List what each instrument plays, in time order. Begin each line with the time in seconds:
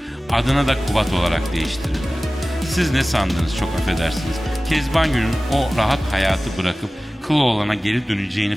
0.28 808-style bass A1, synth keys A3 G#4 B4 C#5, supersaw synth B3 E4 G#4 A4 C#5, synth pluck C#5, kick, closed hi-hat
0.49 808-style bass A1, supersaw synth B3 E4 G#4 A4 C#5, synth pluck C#5, closed hi-hat
0.68 808-style bass A1, supersaw synth B3 E4 G#4 A4 E5, synth pluck E5, closed hi-hat
0.87 808-style bass A1, synth keys A3 G#4 B4 C#5, supersaw synth B3 E4 G#4 A4 F#5, synth pluck F#5, open hi-hat
1.07 snare, closed hi-hat
1.17 808-style bass A1, supersaw synth B3 E4 G#4 A4 C#5, synth pluck C#5
1.24 synth keys A3 B4 G#5, closed hi-hat
1.28 synth keys C#5
1.36 808-style bass A1, supersaw synth B3 E4 G#4 A4 C#5, synth pluck C#5
1.46 closed hi-hat
1.56 closed hi-hat
1.60 closed hi-hat
1.65 snare, closed hi-hat
1.82 808-style bass C#2, synth keys C#3 B3 E4 F#4 D#5, supersaw synth B3 D#4 E4 F#4 C#5, synth pluck C#5, kick, closed hi-hat
1.94 snare
2.04 808-style bass C#2, supersaw synth B3 D#4 E4 F#4 C#5, synth pluck C#5, closed hi-hat
2.23 808-style bass C#2, supersaw synth B3 D#4 E4 F#4 D#5, synth pluck D#5, closed hi-hat
2.42 808-style bass C#2, synth keys C#3 B3 E4 F#4 D#5, supersaw synth B3 D#4 E4 F#4 E5, synth pluck E5, open hi-hat
2.62 snare, closed hi-hat
2.72 808-style bass C#2, supersaw synth B3 D#4 E4 F#4 C#5, synth pluck C#5
2.79 synth keys C#3 E3 B3 F#4, snare, closed hi-hat
2.83 synth keys D#5
2.91 808-style bass C#2, supersaw synth B3 D#4 E4 F#4 C#5, synth pluck C#5
3.01 closed hi-hat
3.11 closed hi-hat
3.15 closed hi-hat
3.20 closed hi-hat
3.30 snare
3.37 808-style bass A1, synth keys A3 G#4 B4, supersaw synth B3 E4 G#4 A4 C#5, synth pluck C#5, kick, closed hi-hat
3.41 synth keys C#5
3.58 808-style bass A1, supersaw synth B3 E4 G#4 A4 C#5, synth pluck C#5 A5, closed hi-hat
3.78 808-style bass A1, supersaw synth B3 E4 G#4 A4 E5, synth pluck E5, closed hi-hat
3.88 synth pluck F#5
3.96 808-style bass A1, synth keys A3 G#4 B4 C#5, supersaw synth B3 E4 G#4 A4 F#5, synth pluck E5 F#5, open hi-hat
4.07 synth pluck E5
4.17 snare, closed hi-hat
4.27 808-style bass A1, supersaw synth B3 E4 G#4 A4 C#5, synth pluck C#5
4.34 synth keys A3 B4 G#5, closed hi-hat
4.38 synth keys C#5
4.46 808-style bass A1, supersaw synth B3 E4 G#4 A4 C#5, synth pluck C#5 F#5
4.55 closed hi-hat
4.65 closed hi-hat
4.70 closed hi-hat
4.75 synth pluck A5, snare
4.92 808-style bass B1, synth keys B3 A4 C#5 D#5, supersaw synth B3 D#4 F#4 A4 C#5, synth pluck C#5, kick, closed hi-hat
5.04 snare
5.13 808-style bass B1, supersaw synth B3 D#4 F#4 A4 C#5, synth pluck C#5 F#5, closed hi-hat
5.33 808-style bass B1, supersaw synth B3 D#4 F#4 A4 D#5, synth pluck D#5, closed hi-hat
5.51 808-style bass B1, synth keys B3 A4 C#5 D#5, supersaw synth B3 D#4 F#4 A4 F#5, synth pluck F#5, open hi-hat
5.62 synth pluck F#5
5.71 synth pluck F#5, snare, closed hi-hat
5.81 808-style bass B1, supersaw synth B3 D#4 F#4 A4 C#5, synth pluck C#5 D#5
5.91 snare, closed hi-hat
6.01 808-style bass B1, supersaw synth B3 D#4 F#4 A4 D#5, synth pluck D#5
6.10 closed hi-hat
6.20 closed hi-hat
6.25 synth keys A3 G#4, closed hi-hat
6.29 808-style bass A1, supersaw synth B3 E4 G#4 A4 C#5, synth keys B4 C#5, synth pluck C#5, kick, crash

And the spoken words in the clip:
Adına da Kubat olarak değiştirirler. Siz ne sandınız çok affedersiniz. Kezban Gül'ün o rahat hayatı bırakıp Kılıoğlan'a geri döneceğini